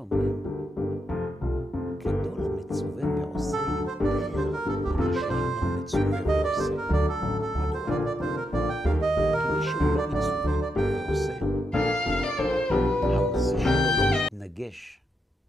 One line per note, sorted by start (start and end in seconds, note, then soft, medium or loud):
0.11 0.25 G1 medium
0.11 0.25 G2 medium
0.11 0.25 D3 soft
0.11 0.25 G3 soft
0.11 0.25 A#3 soft
0.11 0.25 G4 soft
0.44 0.58 D2 soft
0.44 0.58 D3 soft
0.44 0.58 G3 soft
0.44 0.58 A#3 soft
0.44 0.58 G4 soft
0.77 0.90 G1 soft
0.77 0.90 G2 soft
0.77 0.90 D3 soft
0.77 0.90 G3 soft
0.77 0.91 A#3 soft
0.77 0.91 G4 soft
1.09 1.23 F2 soft
1.09 1.23 F2 medium
1.09 1.23 C3 soft
1.09 1.23 F3 medium
1.09 1.23 A3 soft
1.09 1.23 F4 soft
1.41 1.55 C2 soft
1.41 1.55 C3 soft
1.41 1.55 F3 soft
1.41 1.55 A3 soft
1.41 1.55 F4 soft
1.73 1.87 F2 soft
1.73 1.87 C3 soft
1.73 1.87 F3 soft
1.73 1.87 A3 soft
1.73 1.88 F4 soft
2.05 2.19 G1 medium
2.05 2.19 G2 medium
2.05 2.19 D3 soft
2.05 2.19 G3 soft
2.05 2.19 A#3 soft
2.05 2.19 G4 medium
2.37 2.51 D2 soft
2.37 2.52 D2 soft
2.37 2.51 D3 soft
2.37 2.51 G3 soft
2.37 2.52 A#3 soft
2.37 2.52 G4 soft
2.69 2.84 G1 soft
2.69 2.84 G2 soft
2.69 2.83 D3 soft
2.69 2.83 G3 soft
2.69 2.84 A#3 soft
2.69 2.84 G4 soft
3.02 3.16 D2 medium
3.02 3.16 D3 medium
3.02 3.16 F#3 soft
3.02 3.16 A3 soft
3.02 3.16 F#4 medium
3.34 3.48 A1 soft
3.34 3.48 A2 soft
3.34 3.48 D3 soft
3.34 3.48 F#3 soft
3.34 3.48 A3 soft
3.34 3.48 F#4 soft
3.53 3.83 A4 medium
3.67 3.81 D2 soft
3.67 3.81 D3 soft
3.67 3.81 F#3 soft
3.67 3.81 A3 soft
3.67 3.82 F#4 soft
3.87 3.94 C5 medium
4.00 4.14 G1 medium
4.00 4.14 G2 medium
4.00 4.14 D3 soft
4.00 4.14 G3 soft
4.00 4.14 A#3 soft
4.00 4.14 G4 medium
4.04 4.18 D5 medium
4.20 4.26 D5 medium
4.33 4.47 D2 soft
4.33 4.48 D3 soft
4.33 4.47 G3 soft
4.33 4.47 A#3 soft
4.33 4.48 G4 soft
4.33 4.43 C5 medium
4.53 4.68 A#4 medium
4.65 4.79 G1 soft
4.65 4.80 G1 soft
4.65 4.80 G2 soft
4.65 4.79 D3 soft
4.65 4.79 G3 soft
4.65 4.80 A#3 soft
4.65 4.80 G4 soft
4.65 4.75 A4 medium
4.84 4.90 D2 soft
4.84 4.91 G4 medium
4.90 4.94 D#2 soft
4.94 4.97 E2 soft
4.94 4.98 E2 soft
4.94 5.11 F2 medium
4.94 5.11 C3 medium
4.94 5.12 F3 medium
4.94 5.12 A3 soft
4.99 5.12 F4 medium
4.99 5.06 A4 medium
5.15 5.21 C5 medium
5.22 5.28 D5 medium
5.29 5.43 C2 soft
5.29 5.43 C3 soft
5.29 5.43 F3 soft
5.29 5.43 A3 soft
5.29 5.43 F4 soft
5.29 5.75 C5 medium
5.61 5.75 F2 soft
5.61 5.75 C3 soft
5.61 5.75 F3 soft
5.61 5.75 A3 soft
5.61 5.75 F4 soft
5.93 6.07 G1 medium
5.93 6.07 G2 medium
5.93 6.07 D3 soft
5.93 6.07 G3 soft
5.93 6.07 A#3 soft
5.93 6.07 G4 medium
5.93 6.02 G5 medium
6.12 6.19 F5 medium
6.25 6.39 D2 soft
6.25 6.39 D3 soft
6.25 6.39 G3 soft
6.25 6.39 A#3 soft
6.25 6.39 G4 soft
6.25 6.42 D#5 medium
6.44 6.59 D5 medium
6.57 6.71 G1 soft
6.57 6.71 G2 soft
6.57 6.71 D3 soft
6.57 6.71 G3 soft
6.57 6.71 A#3 soft
6.57 6.71 G4 soft
6.57 6.66 C5 medium
6.77 6.92 A#4 medium
6.89 7.03 D2 medium
6.89 7.03 D3 medium
6.89 7.03 F#3 soft
6.89 7.03 A3 soft
6.89 7.03 F#4 medium
6.89 7.06 D5 medium
7.09 7.37 A4 medium
7.22 7.35 A1 soft
7.22 7.36 A1 soft
7.22 7.36 A2 soft
7.22 7.36 D3 soft
7.22 7.35 F#3 soft
7.22 7.36 A3 soft
7.22 7.36 F#4 soft
7.42 7.70 A4 medium
7.55 7.68 D2 soft
7.55 7.69 D2 soft
7.55 7.69 D3 soft
7.55 7.69 F#3 soft
7.55 7.69 A3 soft
7.55 7.69 F#4 soft
7.74 7.89 C5 medium
7.87 8.01 A#1 medium
7.87 8.01 A#2 medium
7.87 8.01 D3 soft
7.87 8.01 F3 soft
7.87 8.01 A#3 soft
7.87 8.01 F4 medium
7.87 7.97 D5 medium
8.06 8.13 D5 medium
8.20 8.33 F1 soft
8.20 8.34 F1 soft
8.20 8.33 F2 soft
8.20 8.33 D3 soft
8.20 8.33 F3 soft
8.20 8.34 A#3 soft
8.20 8.34 F4 soft
8.20 8.36 C5 medium
8.37 8.44 A#4 medium
8.52 8.66 A#1 soft
8.52 8.66 A#2 soft
8.52 8.66 D3 soft
8.52 8.66 F3 soft
8.52 8.66 A#3 soft
8.52 8.66 F4 soft
8.52 8.69 D5 medium
8.69 8.85 G5 medium
8.85 8.98 D#2 medium
8.85 8.98 D#3 medium
8.85 8.98 G3 soft
8.85 8.98 A#3 medium
8.85 8.98 G4 medium
8.85 8.92 F5 medium
9.01 9.33 D#5 medium
9.16 9.30 A#1 medium
9.16 9.30 A#1 soft
9.16 9.30 A#2 soft
9.16 9.30 D#3 soft
9.16 9.30 G3 soft
9.16 9.30 A#3 soft
9.16 9.30 G4 soft
9.33 9.62 A#4 medium
9.48 9.62 D#2 soft
9.48 9.62 D#3 soft
9.48 9.62 G3 soft
9.48 9.62 A#3 soft
9.48 9.62 G4 soft
9.66 9.95 C5 medium
9.80 9.93 D2 medium
9.80 9.93 D3 medium
9.80 9.93 F#3 soft
9.80 9.93 A3 medium
9.80 9.94 F#4 medium
9.98 10.05 D5 medium
10.12 10.25 A1 medium
10.12 10.25 A1 soft
10.12 10.26 A2 soft
10.12 10.25 D3 soft
10.12 10.25 F#3 soft
10.12 10.25 A3 soft
10.12 10.25 F#4 soft
10.12 10.46 D5 medium
10.44 10.57 D2 soft
10.44 10.57 D3 soft
10.44 10.57 F#3 soft
10.44 10.57 A3 soft
10.44 10.57 F#4 soft
10.44 10.60 C5 medium
10.62 10.68 D5 medium
10.75 10.89 G1 medium
10.75 10.89 G2 medium
10.75 10.89 D3 soft
10.75 10.89 G3 soft
10.75 10.89 A#3 soft
10.75 10.89 G4 medium
10.75 11.37 G5 medium
11.08 11.21 D2 soft
11.08 11.22 D2 soft
11.08 11.22 D3 soft
11.08 11.22 G3 soft
11.08 11.22 A#3 soft
11.08 11.22 G4 soft
11.40 11.54 G1 soft
11.40 11.55 G1 soft
11.40 11.55 G2 soft
11.40 11.55 D3 soft
11.40 11.55 G3 soft
11.40 11.55 A#3 soft
11.40 11.55 G4 soft
11.73 11.87 A#1 medium
11.73 11.87 A#2 medium
11.73 11.87 F3 medium
11.73 11.87 A#3 medium
11.73 11.87 D4 soft
11.73 11.87 A4 medium
11.73 12.25 F5 medium
12.06 12.19 F1 soft
12.06 12.20 F1 medium
12.06 12.19 F2 soft
12.06 12.19 F3 soft
12.06 12.19 A#3 soft
12.06 12.20 D4 soft
12.06 12.20 A4 soft
12.23 12.41 D5 medium
12.38 12.52 A#1 soft
12.38 12.52 A#1 medium
12.38 12.52 A#2 soft
12.38 12.52 F3 soft
12.38 12.52 A#3 soft
12.38 12.52 D4 soft
12.38 12.52 A4 soft
12.38 12.72 C5 medium
12.70 12.83 B1 medium
12.70 12.84 B1 medium
12.70 12.84 B2 medium
12.70 12.84 F3 medium
12.70 12.84 B3 medium
12.70 12.84 D4 medium
12.70 12.84 G4 medium
12.70 13.18 B4 medium
13.02 13.15 B1 medium
13.02 13.16 B1 medium
13.02 13.16 B2 medium
13.02 13.15 F3 soft
13.02 13.16 B3 soft
13.02 13.16 D4 soft
13.02 13.16 G4 soft
13.02 13.19 D5 medium
13.18 13.34 B4 medium
13.34 13.47 B1 soft
13.34 13.47 B1 medium
13.34 13.47 B2 soft
13.34 13.47 F3 soft
13.34 13.47 B3 soft
13.34 13.47 D4 soft
13.34 13.56 G4 medium
13.34 13.47 G4 soft
13.54 13.57 A1 soft
13.54 13.61 A#1 medium
13.62 13.65 B1 medium
13.62 13.78 C2 medium
13.62 13.78 C3 medium
13.62 13.78 D#3 medium
13.62 13.78 A#3 medium
13.62 13.78 C4 medium
13.62 13.78 G4 medium
13.62 14.15 G5 loud
13.97 14.10 G1 medium
13.97 14.10 G2 medium
13.97 14.10 D#3 soft
13.97 14.10 A#3 soft
13.97 14.10 C4 soft
13.97 14.10 G4 medium
14.14 14.29 D#5 medium